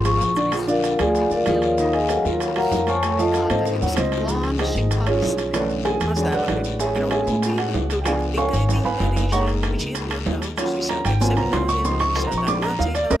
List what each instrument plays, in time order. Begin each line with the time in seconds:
Already playing: upright bass G#1
0.05 grand piano F3 F4 G#4, vibraphone C#6, high bongo, high timbale, maracas
0.20 upright bass A#1, high bongo, low bongo, short guiro, maracas
0.36 grand piano D3 D4 D5, high timbale, short guiro, maracas
0.52 grand piano F3 F4 G#4, high bongo, high timbale, long guiro, maracas
0.68 grand piano D3 D4 D5, vibraphone F4 A#4 D5 F5, maracas
0.84 high bongo, high timbale, short guiro, maracas
0.99 upright bass D2, grand piano F3 F4 G#4, vibraphone G#4 D5 F5 G#5, high bongo, high timbale, short guiro, maracas
1.15 high bongo, long guiro, maracas
1.30 upright bass D2, grand piano D3 D4 D5, vibraphone F4 A#4 D5 F5, high bongo, maracas
1.46 upright bass D#2, grand piano F3 F4 G#4, high bongo, low bongo, high timbale, low timbale, short guiro, maracas
1.62 vibraphone F4 A#4 C#5 F5, high timbale, short guiro, maracas
1.78 grand piano D#3 D#4 D#5, high bongo, long guiro, maracas
1.93 vibraphone G#4 D#5 F5 G#5, high bongo, high timbale
2.09 grand piano F#3 F#4 A#4, high bongo, high timbale, short guiro, maracas
2.25 upright bass D#2, grand piano F#3 F4 A#4, vibraphone F4 A#4 C#5 F5, high bongo, short guiro, maracas
2.40 high bongo, high timbale, long guiro, maracas
2.56 grand piano F#3 F#4 A#4, vibraphone A#4 F5 F#5 A#5, high bongo, high timbale
2.71 upright bass F2, high bongo, low bongo, low timbale, short guiro, maracas
2.87 grand piano F3 F4 F5, vibraphone C#5 G#5 A5 C#6, high timbale, short guiro, maracas
3.03 grand piano A3 A4 C#5, high bongo, high timbale, long guiro, maracas
3.19 grand piano F3 F4 F5, vibraphone A4 D#5 F5 A5, high bongo, maracas
3.34 high bongo, high timbale, short guiro, maracas
3.50 upright bass G#2, grand piano C4 C5 D#5, high timbale, short guiro, maracas
3.65 high bongo, long guiro, maracas
3.76 high bongo
3.81 upright bass D#2, grand piano F#3 F#4 F#5, maracas
3.87 low bongo
3.97 upright bass C#2, grand piano C4 C5 D#5, high timbale, low timbale, short guiro, maracas
4.07 low bongo
4.12 high timbale, short guiro, maracas
4.18 low bongo
4.28 grand piano D#3 F3 G#3, high bongo, long guiro, maracas
4.43 high bongo, high timbale, maracas
4.59 grand piano D#4 G#4 C5 D#5, high bongo, high timbale, low timbale, short guiro, maracas
4.75 upright bass G#1, high bongo, short guiro, maracas
4.91 high bongo, high timbale, long guiro, maracas
5.07 grand piano C#4 F4 G#4 C#5, high bongo, high timbale, maracas
5.22 upright bass B1, high bongo, low bongo, low timbale, short guiro, maracas
5.38 high timbale, short guiro, maracas
5.53 grand piano D3 E3 A3 C#4 D4 A4 B4 D5, high bongo, high timbale, long guiro, maracas
5.69 high bongo, maracas
5.85 grand piano G#4 G#5, high bongo, high timbale, low timbale, short guiro, maracas
6.00 upright bass E2, high timbale, short guiro, maracas
6.16 grand piano F#3 G#3 D4, high bongo, long guiro, maracas
6.32 upright bass A#1, grand piano F#4 B4 D5 F#5, high bongo, high timbale, maracas
6.48 upright bass A1, high bongo, low bongo, high timbale, low timbale, short guiro, maracas
6.64 short guiro, maracas
6.80 grand piano G#4 C#5 E5 G#5, high bongo, long guiro, maracas
6.95 grand piano G#3 B3 C#4, high bongo, high timbale, maracas
7.11 grand piano G#4 C#5 E5 G#5, high bongo, high timbale, low timbale, short guiro, maracas
7.27 upright bass A2, high bongo, short guiro, maracas
7.42 high bongo, high timbale, long guiro, maracas
7.58 grand piano F#4 F#5, high bongo, high timbale, maracas
7.74 upright bass C#2, high bongo, low bongo, low timbale, short guiro, maracas
7.90 high timbale, short guiro, maracas
8.02 grand piano F3 G5, high bongo, high timbale
8.06 grand piano B3 D4 G#4 D5 F5 G#5, long guiro, maracas
8.22 high bongo, maracas
8.37 grand piano C#5 F5 G#5 C#6, high bongo, high timbale, short guiro, maracas
8.53 upright bass G#1, high bongo, short guiro, maracas
8.69 high bongo, low timbale, long guiro, maracas
8.84 upright bass G#1, grand piano B4 F5 G#5 B5, high bongo, low timbale, maracas
9.00 upright bass F#1, high bongo, low bongo, low timbale, short guiro, maracas
9.16 low timbale, short guiro, maracas
9.32 grand piano G#3 A#3 D#4 C#5 F#5 A#5 C#6, high bongo, long guiro, maracas
9.48 high bongo, high timbale, maracas
9.63 high bongo, high timbale, low timbale, short guiro, maracas
9.79 upright bass C#2, high bongo, short guiro, maracas
9.95 high bongo, high timbale, long guiro, maracas
10.11 high bongo, high timbale, maracas
10.26 upright bass D#2, high bongo, low bongo, low timbale, short guiro, maracas
10.42 high timbale, short guiro, maracas
10.57 grand piano F#3 C#4 F4, high bongo, high timbale, long guiro, maracas
10.74 high bongo, maracas
10.89 grand piano A#5, high bongo, high timbale, low timbale, short guiro, maracas
11.05 upright bass G#1, grand piano G5, high bongo, high timbale, short guiro, maracas
11.21 grand piano F#3 A#3 C4 F4 G#5, high bongo, long guiro, maracas
11.37 upright bass C2, grand piano A#5, high bongo, high timbale, maracas
11.53 upright bass C#2, grand piano C6, high bongo, low bongo, high timbale, low timbale, short guiro, maracas
11.69 grand piano C#6, short guiro, maracas
11.84 grand piano F3 C4 D#4 C6, high bongo, long guiro, maracas
12.00 grand piano C#6, high bongo, high timbale, maracas
12.16 grand piano C6, high bongo, high timbale, low timbale, short guiro, maracas
12.27 grand piano A#5
12.32 upright bass A#1, high bongo, short guiro, maracas
12.38 grand piano C#6
12.47 grand piano G#3 C4 D4 D6, high bongo, high timbale, long guiro, maracas
12.62 grand piano A#5, high bongo, high timbale, maracas
12.79 upright bass D#2, grand piano F5, high bongo, low bongo, low timbale, short guiro, maracas
12.95 grand piano D5, high timbale, short guiro, maracas
13.10 upright bass D#2, grand piano A#4 C#5 D#5, low bongo, high timbale, long guiro, maracas